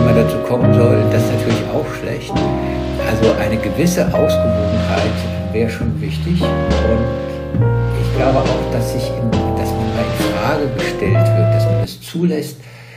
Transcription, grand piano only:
Already playing: A#3 C#4 F4 F#4 C#5 D#5
0.56 A#3 C4
0.63 D#4 F#4 D#5
2.29 C3 G3
2.36 D#4
2.40 F4
2.99 C#5
3.26 C5
4.15 D#5
6.40 G3 A#3 C#4 F4 C#5
6.72 C5
7.61 A#4
8.14 C4 D#4 G4
8.45 A#4
8.74 C5
9.03 C#5
9.32 B2 G3 A3 E4
9.97 D5
10.23 C5
10.78 B3 F4
11.15 E5
11.66 B4

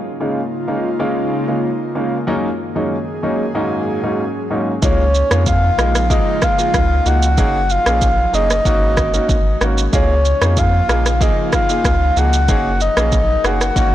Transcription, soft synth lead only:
4.84 C#5
5.48 F5
6.11 D#5
6.43 F5
7.07 F#5
7.39 F#5
7.71 F5
8.35 D#5
9.94 C#5
10.58 F5
11.22 D#5
11.54 F5
12.18 F#5
12.82 D#5
13.45 F#5

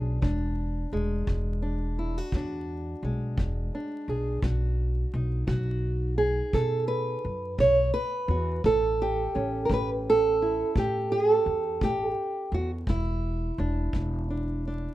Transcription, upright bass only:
Already playing: B1
0.22 E1
0.92 E1
1.27 E1
2.33 E2
3.03 B1
3.37 E1
4.08 B1
4.43 B1
5.14 B1
5.48 B1
6.53 B2
7.25 F#2
7.59 B1
8.28 E2
8.65 A1
9.36 A1
9.70 A1
10.75 A2
11.46 E2
11.81 A1
12.52 E2
12.87 E1
13.58 E1
13.93 E1

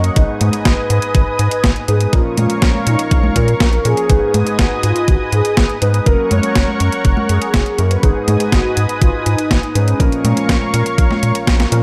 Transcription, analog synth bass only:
Already playing: F#2
0.16 G#1
0.41 G#2
0.66 G#1
0.90 G#2
1.15 G#1
1.39 G#2
1.64 G#1
1.88 G#2
2.13 A#1
2.38 A#2
2.62 A#1
2.87 A#2
3.11 A#1
3.36 A#2
3.61 A#1
3.85 A#2
4.10 G#1
4.34 G#2
4.59 G#1
4.83 G#2
5.08 G#1
5.33 G#2
5.57 G#1
5.82 G#2
6.06 F#1
6.31 F#2
6.56 F#1
6.80 F#2
7.05 F#1
7.30 F#2
7.54 F#1
7.79 F#2
8.03 G#1
8.28 G#2
8.52 G#1
8.77 G#2
9.02 G#1
9.26 G#2
9.51 G#1
9.75 G#2
10.00 A#1
10.25 A#2
10.49 A#1
10.74 A#2
10.98 A#1
11.23 A#2
11.47 A#1
11.72 A#2

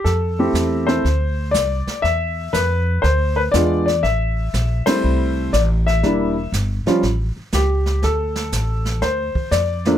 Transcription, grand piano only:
0.04 A4
0.39 A3 C4 E4 G4
0.87 A3 C4 E4 A4 C5
1.51 D5
2.02 E5
2.53 B4
3.02 C5
3.36 B4
3.52 G#3 B3 D4 F4 D5
3.86 D5
4.03 E5
4.86 G3 A3 C4 E4 C5
5.53 D5
5.87 E5
6.03 G3 A#3 D4 E4
6.87 F3 G3 C#4 F4
7.54 G4
8.04 A4
9.02 C5
9.51 D5
9.86 F3 A3 A#3 D4

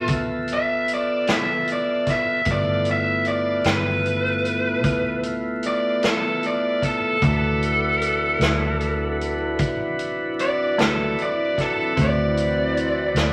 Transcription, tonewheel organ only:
Already playing: B3 F4 A4 E5
2.46 A3 B3 E4 F4
7.23 D4 E4 F#4 B4
11.96 C4 E4 F#4 B4

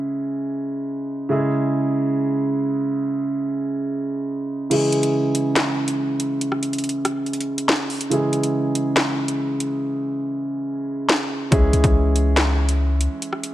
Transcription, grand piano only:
Already playing: C#3 G#3 E4 G#4
1.29 C#3 G#3 E4 G#4
4.70 C#3 E3 G#3 E4 G#4
8.10 C#3 E3 G#3 E4 G#4
11.51 E3 G#3 C#4 E4 G#4

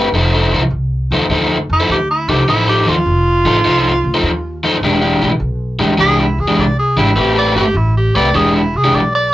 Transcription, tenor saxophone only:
1.73 E4
1.92 G4
2.11 E4
2.29 G4
2.49 E4
2.69 G4
2.89 F4
6.00 G#4
6.20 E4
6.40 G#4
6.61 D5
6.79 G#4
6.99 E4
7.19 G4
7.39 D5
7.57 G4
7.77 E4
7.97 G4
8.16 D5
8.36 G#4
8.56 E4
8.77 G#4
8.95 D5
9.15 D5

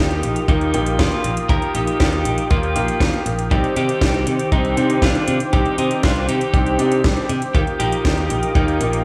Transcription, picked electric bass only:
0.00 D#2
0.24 A#1
0.48 D#2
0.74 A#1
0.99 D#2
1.24 A#1
1.49 D#2
1.75 A#1
2.00 D#2
2.25 A#1
2.51 D#2
2.75 A#1
3.00 D#2
3.26 A#1
3.51 C2
3.76 C3
4.01 C2
4.27 C3
4.52 C2
4.77 C3
5.02 C2
5.28 C3
5.53 C2
5.78 C3
6.04 C2
6.28 C3
6.54 C2
6.79 C3
7.04 C2
7.29 C3
7.55 D#2
7.80 A#1
8.05 D#2
8.30 A#1
8.55 D#2
8.81 A#1

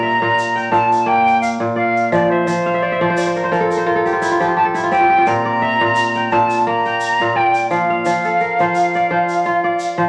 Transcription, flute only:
Already playing: A#5
0.71 A5
1.07 G5
1.41 F5
1.76 F5
2.12 D5
2.29 C5
4.56 A5
4.90 G5
5.27 A#5
6.32 A5
6.66 A#5
7.36 G5
7.69 F5

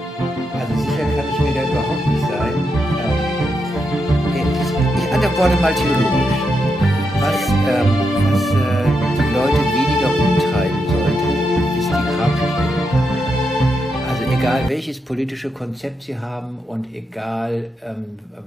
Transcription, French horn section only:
0.69 F3 F4
4.78 G3 E4
6.82 A#3 D4
8.83 F3 F4
12.90 E3 C4

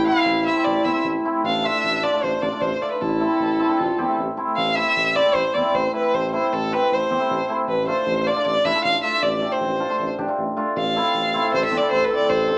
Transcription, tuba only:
0.26 A1
0.66 A1
0.84 E2
1.04 A1
1.44 A1
1.84 A1
2.23 A1
2.42 A1
2.61 A1
3.01 A1
3.39 A1
3.79 A1
3.99 E2
4.18 A1
4.57 A1
4.96 A1
5.34 A1
5.55 E2
5.74 A1
6.13 A1
6.52 A1
6.91 A1
7.10 E2
7.30 A1
7.67 A1
8.06 A1
8.45 A1
8.64 A1
8.84 A1
9.22 A1
9.60 A1
9.99 A1
10.18 A1
10.38 A1
10.76 A1
11.14 A1
11.53 A1
11.71 E2
11.91 A1
12.29 A1

